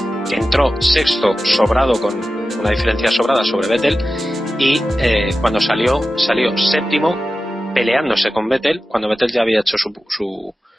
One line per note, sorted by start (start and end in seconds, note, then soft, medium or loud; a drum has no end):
0.00 1.34 G3 medium
0.00 1.34 A#3 medium
0.00 3.58 D4 medium
0.00 0.40 F4 medium
0.00 1.34 F4 medium
0.00 1.36 G4 medium
0.00 0.18 A#4 medium
0.12 0.31 A4 medium
0.25 1.31 A#4 medium
0.25 cabasa medium
0.40 0.53 F4 medium
0.40 kick medium
0.40 cabasa soft
0.53 1.09 F4 medium
0.53 kick loud
0.53 cabasa soft
0.82 kick medium
0.82 cabasa medium
0.98 cabasa soft
1.09 1.52 F4 medium
1.09 cabasa soft
1.25 2.43 A4 medium
1.37 6.11 A3 medium
1.37 3.60 A#3 medium
1.37 2.49 C5 medium
1.37 cabasa medium
1.53 1.65 F4 medium
1.53 cabasa soft
1.66 2.21 F4 medium
1.66 kick loud
1.66 cabasa soft
1.94 cabasa medium
2.10 cabasa soft
2.22 2.65 F4 medium
2.22 cabasa soft
2.37 3.49 A#4 medium
2.50 3.62 C5 medium
2.50 cabasa medium
2.65 2.78 F4 medium
2.65 kick medium
2.65 cabasa soft
2.78 3.34 F4 medium
2.78 kick loud
2.78 cabasa soft
3.07 cabasa medium
3.22 cabasa soft
3.34 3.84 F4 medium
3.34 cabasa soft
3.49 4.67 A#4 medium
3.61 6.12 D3 medium
3.61 6.12 F3 medium
3.61 6.12 C4 medium
3.61 6.12 E4 medium
3.61 4.74 C5 medium
3.61 cabasa medium
3.78 3.90 E4 medium
3.78 cabasa soft
3.90 4.45 E4 medium
3.90 kick loud
3.90 cabasa soft
4.19 cabasa medium
4.34 cabasa soft
4.46 4.89 E4 medium
4.46 cabasa soft
4.61 5.73 A4 medium
4.74 5.86 C5 medium
4.74 cabasa medium
4.89 5.01 E4 medium
4.89 kick medium
4.89 cabasa soft
5.02 5.58 E4 medium
5.02 kick medium
5.02 cabasa soft
5.30 kick medium
5.30 cabasa medium
5.46 cabasa soft
5.58 6.01 E4 medium
5.58 cabasa soft
5.73 7.93 A4 medium
5.86 7.84 C5 medium
5.86 kick soft
5.86 cabasa medium
6.02 6.21 E4 medium
6.02 cabasa soft
6.14 9.14 G3 medium
6.14 9.14 D4 medium
6.14 9.14 F4 medium
6.14 8.67 F4 medium
6.14 9.14 A4 medium
6.14 9.14 A#4 medium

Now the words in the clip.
que entró sexto sobrado con, con una diferencia sobrada sobre Vettel y eh, cuando salió salió séptimo peleándose con Vettel cuando Vettel ya había hecho su, su,